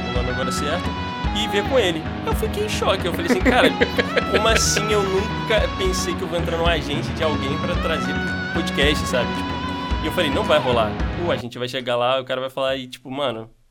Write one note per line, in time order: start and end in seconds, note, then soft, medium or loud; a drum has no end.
0.00 0.41 F#2 medium
0.00 0.43 F#2 medium
0.00 0.41 C#3 medium
0.00 0.69 C#3 medium
0.00 0.11 F#3 medium
0.00 0.41 F#3 medium
0.00 0.40 B3 medium
0.00 1.78 B3 medium
0.00 0.39 C#4 medium
0.00 0.28 E5 medium
0.15 0.38 F#2 medium
0.15 1.24 C#4 medium
0.15 kick loud
0.15 floor tom medium
0.30 0.43 F#5 medium
0.30 floor tom medium
0.40 0.66 F#2 medium
0.40 0.67 C#3 medium
0.40 0.65 F#3 medium
0.40 0.68 F#3 medium
0.40 0.95 F#3 medium
0.40 0.69 B3 medium
0.40 0.67 C#4 medium
0.40 0.69 E5 medium
0.57 floor tom medium
0.67 1.21 F#2 medium
0.67 0.80 F#2 medium
0.67 1.21 C#3 medium
0.67 1.24 C#3 medium
0.67 1.22 F#3 medium
0.67 1.24 B3 medium
0.67 0.85 C#5 medium
0.71 1.23 C#4 medium
0.84 1.24 B4 medium
0.84 floor tom medium
0.96 1.08 F#2 medium
0.96 1.24 F#3 medium
1.22 2.57 G#2 medium
1.22 1.46 G#2 medium
1.22 2.59 G#2 medium
1.22 2.57 D#3 medium
1.22 2.57 G#3 medium
1.22 2.58 B3 medium
1.22 2.57 D#4 medium
1.22 kick loud
1.22 floor tom medium
1.27 1.78 G#4 medium
1.49 1.72 G#2 medium
1.49 2.85 D#3 medium
1.65 floor tom medium
1.78 1.89 G#2 medium
1.78 3.14 B3 medium
2.05 2.28 G#2 medium
2.05 2.58 G#3 medium
2.05 floor tom medium
2.31 2.54 G#2 medium
2.31 3.14 D#4 medium
2.31 kick loud
2.31 floor tom medium
2.46 floor tom medium
2.59 2.82 G#2 medium
2.59 2.85 G#2 medium
2.59 2.86 D#3 medium
2.59 3.13 G#3 medium
2.59 2.86 G#3 medium
2.59 2.85 B3 medium
2.59 2.84 D#4 medium
2.73 floor tom medium
2.86 2.98 F2 loud
2.86 3.12 G#2 medium
2.86 3.14 D#3 medium
2.86 3.12 D#3 medium
2.86 3.13 G#3 medium
2.86 3.13 B3 medium
2.90 3.14 D#4 medium
3.00 floor tom loud
3.12 3.24 F#2 medium
3.12 4.47 F#2 medium
3.12 3.41 F#2 medium
3.12 4.48 C#3 medium
3.12 4.48 F#3 medium
3.16 4.49 B3 medium
3.16 4.49 C#4 medium
3.40 3.63 F#2 medium
3.40 4.50 F#2 medium
3.40 kick loud
3.40 floor tom medium
3.66 4.49 C#3 medium
3.66 3.89 F#3 medium
3.66 3.83 G#4 medium
3.81 3.95 B4 medium
3.81 floor tom medium
3.93 4.05 F#2 medium
3.93 4.49 B3 medium
3.93 4.11 C#5 medium
4.11 4.62 E5 medium
4.21 4.44 E2 medium
4.21 4.49 F#3 medium
4.21 floor tom medium
4.48 4.71 D#2 medium
4.48 5.55 D#3 loud
4.48 5.02 D#3 medium
4.48 5.56 F#3 loud
4.48 5.57 A#3 loud
4.48 5.57 D#4 medium
4.48 kick loud
4.48 floor tom medium
4.63 4.79 F#5 medium
4.63 floor tom medium
4.76 4.99 D#3 medium
4.76 5.29 F#3 medium
4.76 5.04 E5 medium
4.91 floor tom medium
5.03 5.14 D#2 loud
5.03 5.57 D#3 medium
5.03 5.17 C#5 medium
5.17 5.56 B4 medium
5.17 floor tom medium
5.30 5.41 D#3 medium
5.30 5.57 F#3 medium
5.56 6.64 F#2 medium
5.56 5.80 F#2 medium
5.56 6.66 F#2 medium
5.56 6.63 C#3 medium
5.56 6.65 F#3 medium
5.56 6.65 B3 loud
5.56 6.67 C#4 loud
5.56 6.11 C#5 medium
5.56 kick loud
5.56 floor tom medium
5.84 6.66 C#3 medium
5.84 6.07 F#3 medium
5.84 kick medium
5.98 floor tom medium
6.10 6.22 F#2 medium
6.10 6.66 B3 medium
6.38 6.61 D#2 medium
6.38 6.67 F#3 medium
6.38 floor tom medium
6.64 6.88 C#2 medium
6.64 7.72 C#3 medium
6.64 7.20 C#3 medium
6.64 7.73 E3 medium
6.64 7.73 G#3 loud
6.64 7.74 C#4 loud
6.64 kick loud
6.64 floor tom medium
6.93 7.17 A#2 medium
6.93 7.47 E3 medium
6.93 mid tom medium
7.08 floor tom medium
7.19 7.44 G#2 medium
7.19 7.75 C#3 medium
7.19 7.74 C#5 loud
7.34 floor tom medium
7.47 7.72 F#2 medium
7.47 7.75 E3 medium
7.47 mid tom medium
7.61 mid tom medium
7.72 9.07 F#2 medium
7.72 7.96 F#2 medium
7.72 9.10 F#2 medium
7.72 9.08 C#3 medium
7.72 9.08 F#3 medium
7.72 9.89 F#3 medium
7.72 9.08 B3 loud
7.72 9.89 C#4 medium
7.72 11.41 B4 medium
7.72 kick loud
7.72 floor tom medium
7.76 9.07 C#4 loud
7.76 8.02 E5 loud
8.01 9.37 C#3 medium
8.01 8.24 F#3 medium
8.05 8.56 F#5 medium
8.15 floor tom medium
8.28 8.40 F#2 medium
8.28 10.47 B3 medium
8.28 clap loud
8.55 9.08 F#3 medium
8.55 8.79 F#3 medium
8.55 9.09 C#5 medium
8.55 floor tom medium
8.81 9.05 F#2 loud
8.81 9.92 C#4 medium
8.81 kick loud
8.81 floor tom medium
8.95 floor tom medium
9.08 9.33 F#2 medium
9.08 9.35 C#3 medium
9.08 9.64 F#3 medium
9.08 9.32 F#3 medium
9.08 9.35 F#3 medium
9.08 9.37 B3 medium
9.08 9.34 C#4 medium
9.14 10.71 B4 medium
9.23 floor tom medium
9.35 9.88 F#2 medium
9.35 9.48 F#2 loud
9.35 9.89 C#3 medium
9.35 9.92 C#3 medium
9.35 9.89 F#3 medium
9.35 9.91 B3 medium
9.35 9.91 C#4 medium
9.35 clap medium
9.49 floor tom medium
9.63 9.75 F#2 medium
9.63 9.92 F#3 medium
9.89 11.24 G#2 medium
9.89 10.13 G#2 medium
9.89 11.28 G#2 medium
9.89 11.25 D#3 medium
9.89 11.25 G#3 medium
9.89 11.25 B3 medium
9.89 11.24 D#4 medium
9.89 11.41 D#4 medium
9.89 kick loud
9.89 floor tom medium
9.93 11.41 G#3 medium
10.18 10.41 G#2 medium
10.18 11.41 D#3 medium
10.32 floor tom medium
10.45 10.57 G#2 loud
10.45 11.41 B3 medium
10.45 clap medium
10.72 10.95 G#2 medium
10.72 11.26 G#3 medium
10.72 floor tom medium
10.99 11.22 G#2 medium
10.99 11.41 D#4 medium
10.99 kick loud
10.99 floor tom medium
11.13 floor tom medium
11.25 11.41 G#2 medium
11.25 11.41 D#3 medium
11.25 11.41 G#3 medium
11.25 11.41 B3 medium
11.25 11.41 D#4 medium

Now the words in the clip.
o nome agora certo, e ver com ele. Eu fiquei em choque, eu falei assim, cara, como assim eu nunca pensei que eu vou entrar num agente de alguém pra trazer pro podcast, sabe? Tipo, e eu falei, não vai rolar. O agente vai chegar lá, o cara vai falar e tipo, mano,